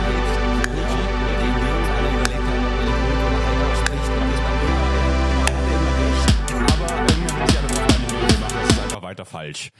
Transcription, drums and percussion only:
0.64 finger snap medium
2.25 finger snap medium
3.86 finger snap medium
5.47 finger snap loud
6.28 kick medium
6.28 snare soft
6.28 closed hi-hat medium
6.48 closed hi-hat medium
6.68 kick loud
6.68 snare soft
6.68 closed hi-hat medium
6.88 closed hi-hat medium
7.09 kick medium
7.09 snare medium
7.09 closed hi-hat medium
7.29 closed hi-hat medium
7.49 kick medium
7.49 snare medium
7.49 closed hi-hat medium
7.69 closed hi-hat soft
7.73 closed hi-hat medium
7.76 closed hi-hat medium
7.89 kick medium
7.89 snare medium
7.89 closed hi-hat medium
8.09 closed hi-hat medium
8.29 kick loud
8.29 snare medium
8.29 closed hi-hat medium
8.50 closed hi-hat medium
8.70 kick loud
8.70 snare medium
8.70 closed hi-hat medium
8.90 closed hi-hat medium

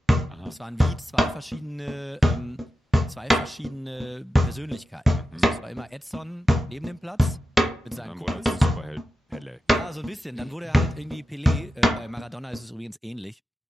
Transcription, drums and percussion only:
0.09 cajon bass loud
0.46 cajon slap soft
0.80 cajon bass medium
1.18 cajon slap medium
1.52 cajon slap soft
1.88 cajon slap soft
2.23 cajon bass loud
2.59 cajon slap soft
2.94 cajon bass medium
3.30 cajon slap loud
3.64 cajon slap soft
4.00 cajon slap soft
4.36 cajon bass medium
4.71 cajon slap soft
5.06 cajon bass medium
5.43 cajon slap medium
5.77 cajon slap soft
6.14 cajon slap soft
6.48 cajon bass medium
6.84 cajon slap soft
7.20 cajon bass medium
7.57 cajon slap loud
7.91 cajon slap soft
8.28 cajon slap soft
8.46 cajon slap medium
8.62 cajon bass loud
8.97 cajon slap soft
9.32 cajon slap soft
9.69 cajon slap loud
10.04 cajon slap soft
10.39 cajon slap soft
10.75 cajon bass loud
11.11 cajon slap soft
11.46 cajon bass medium
11.83 cajon slap loud
12.17 cajon slap soft
12.53 cajon slap soft

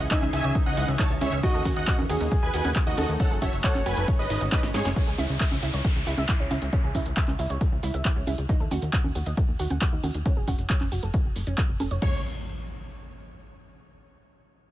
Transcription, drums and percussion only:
0.11 kick loud
0.11 clap loud
0.11 closed hi-hat medium
0.11 shaker soft
0.22 clap soft
0.22 high conga medium
0.33 open hi-hat loud
0.33 ride medium
0.33 shaker medium
0.44 closed hi-hat medium
0.44 shaker soft
0.55 kick loud
0.55 closed hi-hat medium
0.55 shaker soft
0.77 open hi-hat loud
0.77 ride medium
0.77 shaker medium
0.88 closed hi-hat medium
0.88 shaker soft
0.99 kick loud
0.99 clap loud
0.99 closed hi-hat medium
0.99 shaker soft
1.21 open hi-hat loud
1.21 ride medium
1.21 high conga medium
1.21 shaker medium
1.32 closed hi-hat medium
1.32 shaker soft
1.43 kick loud
1.43 closed hi-hat medium
1.43 shaker soft
1.65 kick medium
1.65 open hi-hat loud
1.65 ride medium
1.65 high conga medium
1.65 shaker medium
1.76 closed hi-hat medium
1.76 shaker soft
1.87 kick loud
1.87 clap loud
1.87 closed hi-hat medium
1.87 shaker soft
1.98 high conga medium
2.10 open hi-hat loud
2.10 ride medium
2.10 shaker medium
2.21 closed hi-hat medium
2.21 shaker soft
2.32 kick loud
2.32 closed hi-hat medium
2.32 shaker soft
2.54 open hi-hat loud
2.54 ride medium
2.54 shaker medium
2.65 closed hi-hat medium
2.65 high conga medium
2.65 shaker soft
2.76 kick loud
2.76 clap loud
2.76 closed hi-hat medium
2.76 shaker soft
2.98 open hi-hat loud
2.98 ride medium
2.98 high conga medium
2.98 shaker medium
3.09 closed hi-hat medium
3.09 shaker soft
3.20 kick loud
3.20 closed hi-hat medium
3.20 shaker soft
3.42 kick medium
3.42 open hi-hat loud
3.42 ride medium
3.42 high conga medium
3.42 shaker medium
3.53 closed hi-hat medium
3.53 shaker soft
3.64 kick loud
3.64 clap loud
3.64 closed hi-hat medium
3.64 shaker soft
3.75 clap soft
3.75 high conga medium
3.86 open hi-hat loud
3.86 ride medium
3.86 shaker medium
3.97 closed hi-hat medium
3.97 shaker soft
4.08 kick loud
4.08 closed hi-hat medium
4.08 shaker soft
4.30 open hi-hat loud
4.30 ride medium
4.30 shaker medium
4.41 closed hi-hat medium
4.41 shaker soft
4.52 kick loud
4.52 snare medium
4.52 clap loud
4.52 closed hi-hat medium
4.52 shaker soft
4.63 snare medium
4.74 snare medium
4.74 open hi-hat loud
4.74 ride medium
4.74 high conga medium
4.74 shaker medium
4.85 snare medium
4.85 closed hi-hat medium
4.85 high conga medium
4.85 shaker soft
4.96 kick loud
4.96 closed hi-hat medium
4.96 shaker soft
5.18 open hi-hat loud
5.18 high conga medium
5.18 shaker medium
5.29 closed hi-hat medium
5.29 shaker soft
5.40 kick loud
5.40 clap loud
5.40 closed hi-hat medium
5.40 shaker soft
5.51 high conga medium
5.63 open hi-hat loud
5.63 shaker medium
5.74 closed hi-hat medium
5.74 shaker soft
5.85 kick loud
5.85 closed hi-hat medium
5.85 shaker soft
6.07 open hi-hat loud
6.07 shaker medium
6.18 closed hi-hat medium
6.18 high conga medium
6.18 shaker soft
6.29 kick loud
6.29 clap loud
6.29 closed hi-hat medium
6.29 shaker soft
6.51 open hi-hat loud
6.51 high conga medium
6.51 shaker medium
6.62 closed hi-hat medium
6.62 shaker soft
6.73 kick loud
6.73 closed hi-hat medium
6.73 shaker soft
6.95 kick medium
6.95 open hi-hat loud
6.95 high conga medium
6.95 shaker medium
7.06 closed hi-hat medium
7.06 shaker soft
7.17 kick loud
7.17 clap loud
7.17 closed hi-hat medium
7.17 shaker soft
7.28 clap soft
7.28 high conga medium
7.39 open hi-hat loud
7.39 shaker medium
7.50 closed hi-hat medium
7.50 shaker soft
7.61 kick loud
7.61 closed hi-hat medium
7.61 shaker soft
7.83 open hi-hat loud
7.83 shaker medium
7.94 closed hi-hat medium
7.94 shaker soft
8.05 kick loud
8.05 clap loud
8.05 closed hi-hat medium
8.05 shaker soft
8.27 open hi-hat loud
8.27 high conga medium
8.27 shaker medium
8.38 closed hi-hat medium
8.38 shaker soft
8.49 kick loud
8.49 closed hi-hat medium
8.49 shaker soft
8.71 open hi-hat loud
8.71 high conga medium
8.71 shaker medium
8.82 closed hi-hat medium
8.82 shaker soft
8.93 kick loud
8.93 clap loud
8.93 closed hi-hat medium
8.93 shaker soft
9.04 high conga medium
9.15 open hi-hat loud
9.15 shaker medium
9.26 closed hi-hat medium
9.26 shaker soft
9.37 kick loud
9.37 closed hi-hat medium
9.37 shaker soft
9.59 open hi-hat loud
9.59 shaker medium
9.70 closed hi-hat medium
9.70 high conga medium
9.70 shaker soft
9.81 kick loud
9.81 clap loud
9.81 closed hi-hat medium
9.81 shaker soft
10.03 open hi-hat loud
10.03 high conga medium
10.03 shaker medium
10.14 closed hi-hat medium
10.14 shaker soft
10.26 kick loud
10.26 closed hi-hat medium
10.26 shaker soft
10.48 kick medium
10.48 open hi-hat loud
10.48 high conga medium
10.48 shaker medium
10.59 closed hi-hat medium
10.59 shaker soft
10.70 kick loud
10.70 clap loud
10.70 closed hi-hat medium
10.70 shaker soft
10.81 clap soft
10.81 high conga medium
10.92 open hi-hat loud
10.92 shaker medium
11.03 closed hi-hat medium
11.03 shaker soft
11.14 kick loud
11.14 closed hi-hat medium
11.14 shaker soft
11.36 open hi-hat loud
11.36 shaker medium
11.47 closed hi-hat medium
11.47 shaker soft
11.58 kick loud
11.58 clap loud
11.58 closed hi-hat medium
11.58 shaker soft
11.80 open hi-hat loud
11.80 high conga medium
11.80 shaker medium
11.91 closed hi-hat medium
11.91 shaker soft
12.02 kick loud
12.02 crash medium

